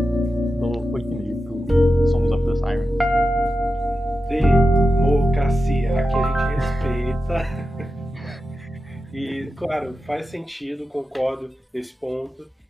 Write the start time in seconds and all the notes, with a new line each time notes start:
Already playing: A#1 A#3 C4 D4 F4 C#5 D5
1.68 F1 D4 A#4
3.00 F5
4.40 F1 F2 C3 E3 A3 G4 F5
5.89 C5
5.96 E5
6.05 G5
6.14 C6
6.24 E6
6.35 G6